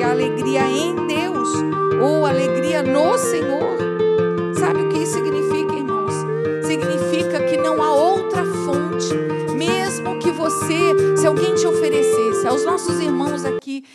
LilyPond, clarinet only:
\new Staff \with { instrumentName = "Clarinet" } { \time 12/8 \key f \mixolydian \tempo 4. = 106 a'4 g'4 f'4 ees'4. g'4. | c''4. c''4 bes'8 c''8 bes'8 a'8 a'4 r8 | g'4 a'8 g'2 r4 bes'4. | c''4. c''4 a'4. g'8 f'4 a'8 |
bes'2 r2 r8 g'4. | a'4. a'4 g'8 a'8 g'8 f'4 r8 a'8 | }